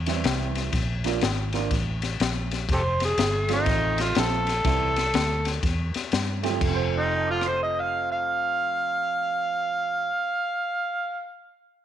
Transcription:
Already playing: fingered electric bass E2
0.06 upright piano E3 G3 C4 E4, snare, ride
0.24 fingered electric bass C2, snare, ride
0.55 snare, ride
0.73 fingered electric bass A#1, kick, snare, ride
1.04 upright piano F3 A#3 D4 F4, snare, ride
1.21 fingered electric bass G#1, snare, ride
1.53 upright piano F3 A#3 D4 F4, snare, ride
1.71 fingered electric bass A1, kick, snare, ride
2.02 snare, ride
2.20 fingered electric bass A#1, snare, ride
2.51 snare, ride
2.69 fingered electric bass F1, kick, snare, ride
2.73 harmonica G4 A4 C5
3.00 snare, ride
3.05 harmonica G#4
3.18 fingered electric bass G1, snare, ride
3.49 upright piano F3 A3 C4 F4, snare, ride
3.53 harmonica D#4
3.66 fingered electric bass A1, kick, snare, ride
3.98 harmonica F4, snare, ride
4.15 fingered electric bass A#1, upright piano F3 A3 C4 F4, snare, ride
4.19 harmonica A4
4.47 snare, ride
4.65 fingered electric bass C2, upright piano E3 G3 C4 E4, kick, snare, ride
4.96 snare, ride
5.14 fingered electric bass D2, snare, ride
5.45 snare, ride
5.63 fingered electric bass E2, kick, snare, ride
5.94 muted fingered electric bass stroke, snare, ride
6.12 fingered electric bass G2, snare, ride
6.43 upright piano F3 A3 C4 G4, snare, ride
6.50 upright piano F2
6.56 upright piano F3
6.61 fingered electric bass F1, upright piano A3, kick, crash
6.68 upright piano C4
6.74 upright piano C5
6.98 harmonica D#4
7.11 upright piano D#5
7.19 upright piano A5
7.27 harmonica F4, upright piano D6
7.36 upright piano F6
7.41 cross-stick
7.46 harmonica C5, upright piano C7
7.56 upright piano D#7
7.63 harmonica D#5
7.81 harmonica F5
8.12 harmonica F5

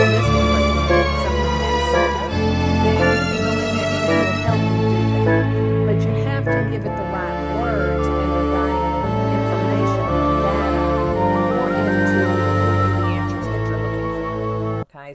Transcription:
Already playing: harp D3 D4 F4 A4 D5 F5 A5, viola section F4, violin section E5 E6
0.07 viola section F3, harp A3
0.23 double bass section D2, cello section D2, viola section D3, harp D3, violin section D5 D6
0.40 viola section F3, harp G#3
0.56 viola section G#3, harp D4
0.73 viola section F3, harp F4
0.89 viola section D3, bassoon F3, french horn section G#3 F4, clarinet F4, harp G#4, violin section C#5 C#6, oboe D5, flute G#6
1.07 viola section F3, harp D5
1.24 cello section D2, double bass section D2, viola section G#3, violin section B4 B5, harp F5
1.42 viola section F3, harp G#5
1.59 viola section D3, harp F5
1.77 viola section F3, harp G#4
1.93 bassoon F3, french horn section G#3 F4, viola section G#3, clarinet F4, harp F4, oboe D5, flute G#6
2.13 viola section F3, harp G#3
2.29 double bass section F1, cello section F2, harp F2, viola section A3 D4, violin section A4 A5
2.48 harp F3
2.65 harp A3
2.83 harp D4
2.99 bassoon F3, french horn section A3 D4, clarinet D4, harp F4, oboe D5, violin section F5 F6, flute A6
3.18 harp A4
3.35 double bass section G1, harp G2, cello section G2, viola section A#3 D4, violin section E5 E6
3.44 violin section F6
3.53 harp D3, violin section E6
3.60 violin section F6
3.68 violin section E6
3.73 harp A#3, violin section F6
3.85 violin section E6
3.92 harp D4, violin section F6
3.99 violin section E6
4.08 bassoon E3, french horn section A#3 D4, clarinet E4, harp E4, oboe D5, violin section F6, flute A#6
4.16 violin section E6
4.30 harp A#4
4.47 double bass section A1, cello section A2, timpani A2, harp A2, viola section A3 C#4, violin section A4 A5
4.68 harp E3
4.87 harp A3
5.08 harp C#4
5.26 bassoon E3, french horn section A3 C#4, harp E4, clarinet E4, oboe C#5, flute A6
5.47 harp A4
5.66 cello section E3, harp C#5
5.87 harp E5
6.06 cello section D3, harp C#5
6.26 harp E4
6.46 cello section C#3, bassoon E3, french horn section A3 C#4, clarinet E4, oboe C#5, flute A6
6.66 harp E3
6.85 double bass section D2, timpani D3, harp D3, cello section D3, bassoon F3, viola section F3 D4, french horn section F3 D4, clarinet D4, violin section A4 D5 F5, oboe A4, flute A5
7.23 harp F4
7.61 harp A4, flute F6
7.97 viola section F3 D4, harp G4, violin section A4 D5, flute D6
8.32 harp A4
8.68 harp F4, flute A#5
9.02 double bass section A1, harp A2, cello section A2, bassoon G3, french horn section G3 C#4, viola section G3 E4, clarinet C#4, violin section A4 C#5 E5, flute A5
9.38 harp C#4
9.73 harp E4 G4, flute C#6
10.07 double bass section D2, cello section D2, harp D3, french horn section F3 D4, bassoon F3, viola section F3 F4, clarinet D4, violin section A4 D5, flute D6
10.43 harp D4
10.61 flute E6
10.77 harp F4 A4, flute D6
10.97 flute C6
11.14 double bass section G1, harp G2, cello section G2, viola section G3 F4, violin section A#4 D5 G5, oboe A#4, flute A#5
11.35 flute D6
11.51 flute E6
11.70 flute F6
11.87 harp A#4, flute G6
12.24 harp A4, violin section G5, flute E6
12.63 viola section F3, harp A#4
13.03 harp F4, flute D6
13.43 double bass section A1, harp A2, cello section A2, bassoon E3, viola section E3 E4, french horn section E3 E4, clarinet E4, violin section A4 C#5 E5, flute C#6
13.85 harp E4
14.26 harp A4
14.65 harp G4, oboe A4

